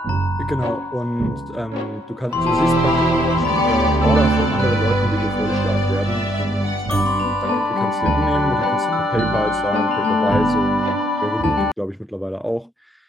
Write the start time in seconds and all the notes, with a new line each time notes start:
0.09 F#1 F#2 A#5
0.64 C#4 F#4 C#5
1.20 C#2
1.76 C#4 F#4 C#5
2.32 E1 E2 E4 G4 C5 C6
2.47 A5
2.89 B5
3.30 C6
3.45 D2 B3 G4 D5 B5
3.58 G5
4.01 C4 A4 D5 E6
4.16 F#6
4.59 G1 G2 B3 B4 D5 F#6
5.17 B3 B4 D5 G5
5.46 C5
5.74 D5
6.05 E5
6.33 E5
6.62 F#5
6.90 G1 G2 D4 D5 B5 D6, triangle
7.05 C4 C6
7.20 B3 B5
7.47 A3 B3 B4 D5 A5
7.74 G3 G5
8.02 D2 A3 A5
8.18 G3
8.22 G5
8.31 F#3
8.35 F#6
8.59 G3 B3 B4 D5
8.63 G5
8.88 E3
8.93 E6
9.15 A1 A2 F#3 C6 F#6
9.30 G3 G5
9.45 F#3 F#6
9.73 A3 D4 C5 D5 A5
9.88 B3 B5
10.01 A3 A5
10.30 G1 G2 B3 B5
10.86 D4 B4 D5
11.43 D2 A3 D4 D5 A5
11.57 G3 G5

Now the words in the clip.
Genau, und ähm, du, kannst, du siehst praktisch äh, Order von anderen Leuten, die dir vorgeschlagen werden. Und ähm, dann die kannst du die annehmen und dann kannst du per PayPal zahlen, per Überweisung. Revolut geht, glaube ich, mittlerweile auch.